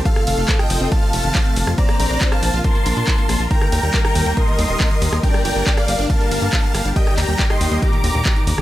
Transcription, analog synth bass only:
\new Staff \with { instrumentName = "Analog synth bass" } { \clef bass \time 4/4 \key ees \lydian \tempo 4 = 139 r8 f,,16 f,,16 r8 f,,16 f,,16 r8 f,,16 f,,16 r8 f,,16 f,16 | r8 bes,,16 bes,,16 r8 bes,,16 bes,,16 r8 bes,,16 bes,16 r8 bes,,16 bes,,16 | r8 ees,16 ees,16 r8 ees,16 ees,16 r8 ees,16 ees,,16 r8 ees,16 ees,16 | r8 g,,16 g,,16 r8 g,,16 g,,16 r8 g,,16 g,16 r8 g,,16 g,,16 |
r8 ees,16 ees,16 r8 ees,16 ees,16 r8 ees,16 ees,16 r8 ees,16 ees,,16 | }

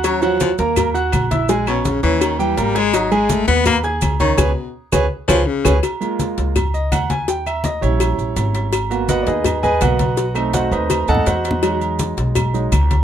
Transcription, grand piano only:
<<
  \new Staff \with { instrumentName = "Grand piano" } { \time 4/4 \key cis \mixolydian \tempo 4 = 166 <cis' cis'' cis'''>8 <fis fis' fis''>4 <ais ais' ais''>4 <fis' fis'' fis'''>4 <e' e'' e'''>8 | <gis gis' gis''>8 <cis' cis'' cis'''>4 <cis' cis'' cis'''>4 <g g' g''>8 <ais ais' ais''>8 <gis' gis'' gis'''>8 | <dis' dis'' dis'''>8 <gis gis' gis''>4 <b b' b''>4 <gis' gis'' gis'''>4 <cis' cis'' cis'''>8 | <gis' b' cis''>8 r4 <gis' b' cis''>8 r8 <gis' b' cis''>8 r8 <gis' b' cis''>8 |
r2 r8 dis''8 fis''8 gis''8 | g''8 e''8 dis''8 cis''2~ cis''8 | r4 <fis' b' dis'' fis''>8 <dis' gis' b' d'' dis''>4 <gis' b' dis'' gis''>8 <b' dis'' fis''>4~ | <b' dis'' fis''>8 r8 <fis' c'' dis'' fis''>8 <dis' b' c'' dis''>4 <a' dis'' fis'' a''>8 <fis' c'' dis'' fis''>4~ |
<fis' c'' dis'' fis''>8 r2. r8 | }
  \new Staff \with { instrumentName = "Grand piano" } { \time 4/4 \key cis \mixolydian r1 | r1 | r1 | r1 |
r8 <gis ais eis'>4. r2 | r4. <g cis' e'>2~ <g cis' e'>8 | r8 <ais b fis'>4. r4 <ais b fis'>8 r8 | r8 <a c' dis'>2 <a c' dis'>8 r4 |
<fis gis dis'>2~ <fis gis dis'>8 <fis gis dis'>8 r4 | }
>>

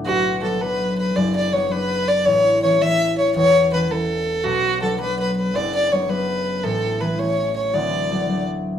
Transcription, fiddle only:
\new Staff \with { instrumentName = "Fiddle" } { \time 6/8 \key b \minor \tempo 4. = 109 fis'4 a'8 b'4 b'8 | d''8 d''8 cis''8 b'4 d''8 | cis''4 cis''8 e''4 cis''8 | cis''4 b'8 a'4. |
fis'4 a'8 b'8 b'8 b'8 | d''8 d''8 cis''8 b'4. | a'4 b'8 cis''4 cis''8 | d''2 r4 | }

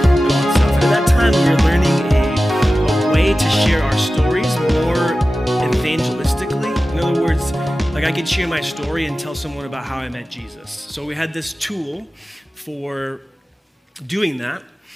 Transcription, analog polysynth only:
\new Staff \with { instrumentName = "Analog polysynth" } { \time 4/4 \key des \major \tempo 4 = 116 <f aes des' f'>8. <f aes des' aes'>8. <f aes des' f'>8. <f aes des' f'>8 <f aes des' aes'>8 <f aes des' f'>16 <f aes des' ees'>8 | <aes, aes c' ees' aes'>8. <aes, aes c' ees' bes'>8. <aes, aes c' ees' aes'>8. <aes, aes c' ees' aes'>8 <aes, aes c' ees' bes'>8 <aes, aes c' ees' aes'>16 <aes c' ees' ges'>8 | <ces ges ces' ees' ges'>8. <ces ges ces' ees' aes'>8. <ces ges ces' ees' ges'>8. <ces ges ces' ees' ges'>8 <ces ges ces' ees' aes'>8 <ces ges ces' ees' ges'>16 <ges ces' ees' ges'>8 | <f aes des' f'>8. <f aes des' aes'>8. <f aes des' f'>8. <f aes des' f'>8 <f aes des' aes'>8 <f aes des' f'>16 <f aes des' ees'>8 |
<f aes des' f'>8. <f aes des' aes'>8. <f aes des' f'>8. <f aes des' f'>8 <f aes des' aes'>8 <f aes des' f'>16 <f aes des' ees'>8 | <aes, aes c' ees' aes'>8. <aes, aes c' ees' bes'>8. <aes, aes c' ees' aes'>8. <aes, aes c' ees' aes'>8 <aes, aes c' ees' bes'>8 <aes, aes c' ees' aes'>16 <aes c' ees' ges'>8 | <ces ges ces' ees' ges'>8. <ces ges ces' ees' aes'>8. <ces ges ces' ees' ges'>8. <ces ges ces' ees' ges'>8 <ces ges ces' ees' aes'>8 <ces ges ces' ees' ges'>16 <ces ges ces' ees' ges'>8 | }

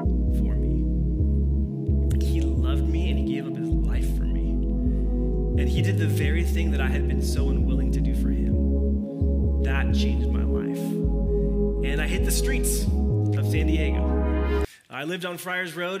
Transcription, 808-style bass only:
\new Staff \with { instrumentName = "808-style bass" } { \clef bass \time 4/4 \key cis \dorian \tempo 4 = 131 ais,,8 ais,,2 cis,4 r8 | cis,8 cis,4 cis,4. r4 | gis,,8 gis,,2 gis,,4. | cis,8 gis,4 cis,2~ cis,8 |
ais,,8 ais,,2 cis,4 r8 | cis,8 cis,4 cis,4. r4 | gis,,8 gis,,2 gis,,4. | cis,8 gis,4 cis,2~ cis,8 | }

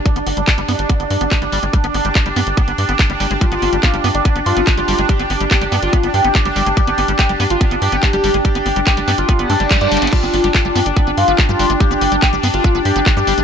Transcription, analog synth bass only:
\new Staff \with { instrumentName = "Analog synth bass" } { \clef bass \time 4/4 \key g \major \tempo 4 = 143 r16 g,,16 g,,16 g,,16 r16 g,,16 g,16 g,,16 r16 g,,16 g,16 g,,16 r16 g,,16 g,,16 g,,16 | r16 g,,16 g,,16 g,,16 r16 g,,16 g,16 g,,16 r16 g,,16 g,16 g,,16 r16 g,,16 g,,16 g,,16 | r16 g,,16 g,,16 g,,16 r16 g,,16 g,16 g,,16 r16 g,,16 g,16 g,,16 r16 g,,16 g,,16 g,,16 | r16 g,,16 g,,16 g,,16 r16 g,,16 g,16 g,,16 r16 g,,16 g,16 g,,16 r16 g,,16 g,,16 g,,16 |
r16 g,,16 g,,16 g,,16 r16 g,,16 g,16 g,,16 r16 g,,16 g,16 g,,16 r16 g,,16 g,,16 g,,16 | r16 g,,16 g,,16 g,,16 r16 g,,16 g,16 g,,16 r16 g,,16 g,16 g,,16 r16 g,16 g,,16 g,,16 | r16 g,,16 g,,16 g,,16 r16 g,,16 g,16 g,,16 r16 g,,16 g,16 g,,16 r16 g,16 g,,16 g,,16 | r16 g,,16 g,,16 g,,16 r16 g,,16 g,16 g,,16 r16 g,,16 g,16 g,,16 r16 g,16 g,,16 g,,16 | }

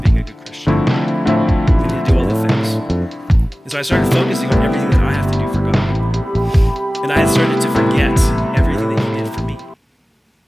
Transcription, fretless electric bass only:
\new Staff \with { instrumentName = "Fretless electric bass" } { \clef bass \time 4/4 \key a \minor \tempo 4 = 74 a,,16 r8 g,,16 r8 a,16 r16 a,,16 r16 e,16 a,8 r16 f,16 r16 | a,,16 r8 g,,16 r8 a,16 r16 g,,8 r16 g,,8 a,,16 r16 a,,16 | a,,16 r8 g,,16 r8 a,16 r16 a,,16 r16 e,16 a,8 r16 a,,16 r16 | }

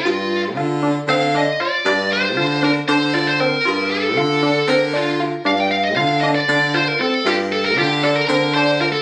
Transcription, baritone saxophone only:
\new Staff \with { instrumentName = "Baritone saxophone" } { \clef bass \time 7/8 \key g \minor \tempo 4 = 116 g,4 d4 d4 r8 | g,4 d4 d4. | g,4 d4 d4. | g,4 d4 d4 r8 |
g,4 d4 d4. | }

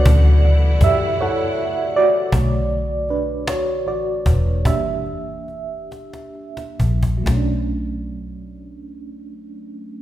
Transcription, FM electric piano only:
<<
  \new Staff \with { instrumentName = "FM electric piano" } { \time 6/8 \key b \minor \tempo 4. = 50 <fis' d''>4 <g' e''>8 <e' a' cis'' fis''>4 <fis' d''>8~ | <fis' d''>4 <d' b'>8 <fis' cis''>8 <fis' d''>4 | <g' e''>2 r4 | <fis a cis' d'>2. | }
  \new Staff \with { instrumentName = "FM electric piano" } { \clef bass \time 6/8 \key b \minor <cis e fis>8 r2 r8 | <d a>4. r4. | <e g ais d'>8 r2 r8 | r2. | }
>>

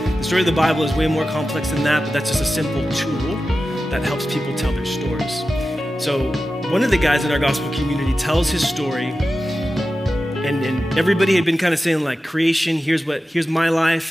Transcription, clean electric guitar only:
\new Staff \with { instrumentName = "Clean electric guitar" } { \time 4/4 \key fis \major \tempo 4 = 105 fis8 cis'8 a'8 cis'8 a'8 cis'8 a'8 cis'8 | e8 cis'8 gis'8 cis'8 fis8 dis'8 gis'8 dis'8 | fis8 dis'8 fis'8 dis'8 fis'8 dis'8 fis'8 dis'8 | fis8 dis'8 fis'8 dis'8 fis'8 dis'8 fis'8 dis'8 |
fis8 cis'8 a'8 cis'8 a'8 cis'8 a'8 cis'8 | }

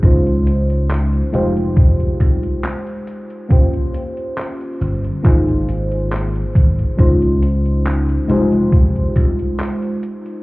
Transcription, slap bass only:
\new Staff \with { instrumentName = "Slap bass" } { \clef bass \time 4/4 \key f \minor \tempo 4 = 69 des,4. f,,4 c,8 r4 | r4. g,,8 aes,,4. aes,,8 | des,4. f,,4 c,8 r4 | }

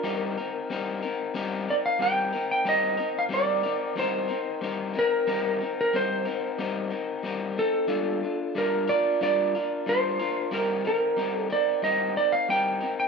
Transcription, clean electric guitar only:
\new Staff \with { instrumentName = "Clean electric guitar" } { \time 4/4 \key ees \lydian \tempo 4 = 92 <g c' ees' bes'>8 <c' ees' bes'>8 <g c' ees' bes'>8 <c' ees' bes'>8 <g c' ees' bes'>8 <c' ees' bes'>8 <g c' ees' bes'>8 <c' ees' bes'>8 | <g c' ees' bes'>8 <c' ees' bes'>8 <g c' ees' bes'>8 <c' ees' bes'>8 <g c' ees' bes'>8 <c' ees' bes'>8 <g c' ees' bes'>8 <c' ees' bes'>8 | <g c' ees' bes'>8 <c' ees' bes'>8 <g c' ees' bes'>8 <c' ees' bes'>8 <g c' ees' bes'>8 <c' ees' bes'>8 <g c' ees' bes'>8 <c' ees'>8 | <g d' f'>8 <d' f'>8 <g d' f' bes'>8 <d' f' bes'>8 <g d' f' bes'>8 <d' f' bes'>8 <g d' f' bes'>8 <d' f' bes'>8 |
<g c' ees' bes'>8 <c' ees' bes'>8 <g c' ees' bes'>8 <c' ees' bes'>8 <g c' ees' bes'>8 <c' ees' bes'>8 <g c' ees' bes'>8 <c' ees' bes'>8 | }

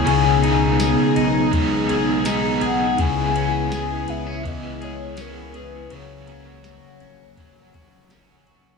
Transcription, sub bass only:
\new Staff \with { instrumentName = "Sub bass" } { \clef bass \time 4/4 \key cis \dorian \tempo 4 = 82 cis,4~ cis,16 r16 b,,4 b,,4 b,,8 | cis,4. cis,2~ cis,8 | cis,4~ cis,16 r16 ais,,4 ais,,4 b,,8 | }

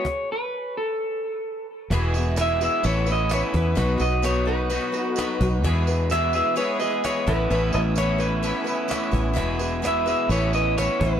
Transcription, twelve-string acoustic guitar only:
\new Staff \with { instrumentName = "Twelve-string acoustic guitar" } { \time 4/4 \key e \major \tempo 4 = 129 r1 | <e gis b e' gis'>8 <b e' gis'>8 <gis b e' gis'>8 <b e' gis'>8 <a cis' e' b'>8 <cis' e' b'>8 <a cis' e' b'>8 <cis' e' b'>8 | <b, b dis' fis' b'>8 <dis' fis' b'>8 <b dis' fis' b'>8 <dis' fis' b'>8 <b, b dis' fis' b'>8 <dis' fis' b'>8 <b dis' fis' b'>8 <dis' fis' b'>8 | <e e' gis' b'>8 <e' gis' b'>8 <e e' gis' b'>8 <e' gis' b'>8 <e e' gis' b'>8 <e' gis' b'>8 <e e' gis' b'>8 <cis' e' b'>8 |
<a cis' e' b'>8 <cis' e' b'>8 <a cis' e' b'>8 <cis' e' b'>8 <a cis' e' b'>8 <cis' e' b'>8 <a cis' e' b'>8 <cis' e' b'>8 | <e e' gis' b'>8 <e' gis' b'>8 <e e' gis' b'>8 <e' gis' b'>8 <a cis' e' b'>8 <cis' e' b'>8 <a cis' e' b'>8 <cis' e' b'>8 | }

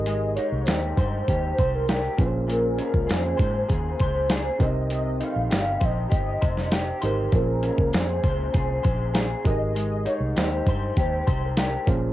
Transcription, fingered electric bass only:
\new Staff \with { instrumentName = "Fingered electric bass" } { \clef bass \time 4/4 \key aes \major \tempo 4 = 99 aes,,8. c,16 ees,8 g,8 ees,8 c,4 bes,,8~ | bes,,8. des,16 f,8 aes,8 ees,8 des,4 c,8~ | c,8. bes,,16 r8 bes,,8 g,,8 f,,4 aes,,8 | bes,,8. des,16 f,8 des,8 c,8 bes,,4 aes,,8~ |
aes,,8. c,16 ees,8 g,8 ees,8 c,4 bes,,8 | }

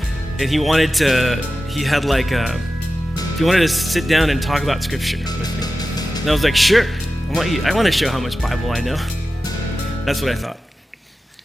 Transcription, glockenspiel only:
\new Staff \with { instrumentName = "Glockenspiel" } { \time 6/8 \key e \major \tempo 4. = 57 a'''4 r8 fis'''8 e'''4 | gis'''4 r8 e'''8 dis'''4 | gis'''4 r8 e'''8 dis'''4 | gis'''4 r8 e'''8 dis'''4 |
a'''4 r8 fis'''8 e'''4 | }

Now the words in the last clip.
and he wanted to. He had like a. He wanted to sit down and talk about Scripture with me. And I was like, Sure, I want, you, I want to show how much Bible I know. That's what I thought.